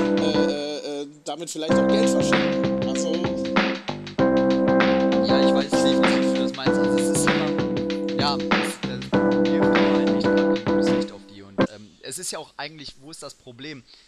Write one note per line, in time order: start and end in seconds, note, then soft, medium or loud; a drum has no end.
0.00 0.28 G3 medium
0.00 0.28 D4 medium
0.00 0.28 E4 medium
0.00 0.29 B4 loud
0.05 closed hi-hat soft
0.17 0.40 A1 medium
0.17 closed hi-hat medium
0.34 0.47 G3 medium
0.34 0.48 D4 medium
0.34 0.48 E4 medium
0.34 0.48 B4 loud
0.34 kick medium
0.34 closed hi-hat medium
1.69 2.09 C2 loud
1.69 3.72 G3 loud
1.69 3.72 C4 medium
1.69 3.72 E4 medium
1.69 3.73 C5 loud
1.69 kick loud
1.69 closed hi-hat medium
1.89 closed hi-hat medium
2.03 closed hi-hat medium
2.20 2.54 D2 medium
2.20 kick medium
2.20 closed hi-hat soft
2.33 snare loud
2.33 clap loud
2.33 closed hi-hat medium
2.52 closed hi-hat soft
2.64 2.87 C2 loud
2.64 kick loud
2.64 closed hi-hat medium
2.82 kick medium
2.82 closed hi-hat medium
2.95 closed hi-hat medium
3.13 muted fingered electric bass stroke medium
3.13 closed hi-hat medium
3.24 3.48 G1 medium
3.24 kick loud
3.24 closed hi-hat medium
3.45 closed hi-hat medium
3.57 snare loud
3.57 clap medium
3.57 closed hi-hat loud
3.75 closed hi-hat medium
3.88 4.12 G1 loud
3.88 closed hi-hat medium
4.07 closed hi-hat soft
4.18 4.56 C2 loud
4.18 4.63 G3 loud
4.18 4.64 C4 medium
4.18 4.64 E4 medium
4.18 4.64 C5 loud
4.18 kick loud
4.18 closed hi-hat medium
4.37 closed hi-hat medium
4.50 closed hi-hat medium
4.66 5.01 C2 medium
4.66 5.23 G3 medium
4.66 5.24 C4 medium
4.66 5.24 E4 medium
4.66 5.24 C5 loud
4.66 kick loud
4.66 closed hi-hat medium
4.80 snare loud
4.80 clap loud
4.80 closed hi-hat medium
5.00 closed hi-hat soft
5.12 5.35 A1 loud
5.12 closed hi-hat medium
5.29 5.57 G3 loud
5.29 5.58 C4 medium
5.29 5.58 E4 medium
5.29 5.58 C5 loud
5.29 kick medium
5.29 closed hi-hat medium
5.42 closed hi-hat medium
5.61 muted fingered electric bass stroke medium
5.61 closed hi-hat medium
5.72 5.97 G1 medium
5.72 6.46 G3 medium
5.72 6.46 C4 medium
5.72 6.46 E4 medium
5.72 6.47 C5 loud
5.72 closed hi-hat medium
5.92 closed hi-hat medium
6.04 snare loud
6.04 clap loud
6.04 closed hi-hat loud
6.22 closed hi-hat medium
6.35 closed hi-hat medium
6.54 closed hi-hat medium
6.65 7.04 B1 loud
6.65 8.68 G3 medium
6.65 8.68 D4 medium
6.65 8.68 E4 medium
6.65 8.68 B4 loud
6.65 kick loud
6.65 closed hi-hat medium
6.84 closed hi-hat medium
6.98 closed hi-hat medium
7.15 7.48 D2 medium
7.15 kick medium
7.15 closed hi-hat soft
7.28 snare loud
7.28 clap loud
7.28 closed hi-hat medium
7.47 closed hi-hat medium
7.59 7.82 B1 loud
7.59 kick loud
7.59 closed hi-hat medium
7.77 kick medium
7.77 closed hi-hat medium
7.90 closed hi-hat medium
8.08 muted fingered electric bass stroke medium
8.08 closed hi-hat medium
8.19 8.43 G1 medium
8.19 kick loud
8.19 closed hi-hat medium
8.40 closed hi-hat medium
8.52 snare loud
8.52 clap medium
8.52 closed hi-hat loud
8.70 closed hi-hat medium
8.83 9.07 C2 loud
8.83 closed hi-hat medium
9.02 closed hi-hat medium
9.13 9.51 B1 loud
9.13 9.58 G3 loud
9.13 9.58 D4 medium
9.13 9.59 E4 medium
9.13 9.59 B4 loud
9.13 kick loud
9.13 closed hi-hat medium
9.32 closed hi-hat medium
9.45 closed hi-hat medium
9.60 9.96 B1 medium
9.60 10.18 G3 medium
9.60 10.18 D4 medium
9.60 10.18 E4 medium
9.60 10.19 B4 loud
9.60 kick loud
9.64 closed hi-hat soft
9.75 snare loud
9.75 clap loud
9.75 closed hi-hat medium
9.95 closed hi-hat medium
10.07 10.30 A1 loud
10.07 closed hi-hat medium
10.24 10.52 G3 medium
10.24 10.53 D4 medium
10.24 10.53 E4 medium
10.24 10.53 B4 loud
10.24 kick medium
10.24 closed hi-hat medium
10.37 closed hi-hat medium
10.56 closed hi-hat medium
10.67 10.81 G1 medium
10.67 10.99 G3 medium
10.67 10.99 D4 medium
10.67 10.99 E4 medium
10.67 11.00 B4 loud
10.67 kick loud
10.67 closed hi-hat medium
10.87 10.97 B1 loud
10.87 snare soft
10.87 closed hi-hat medium
11.58 11.66 C2 loud
11.58 11.66 G3 loud
11.58 11.66 C4 medium
11.58 11.66 E4 medium
11.58 11.66 C5 loud
11.58 kick loud
11.58 closed hi-hat medium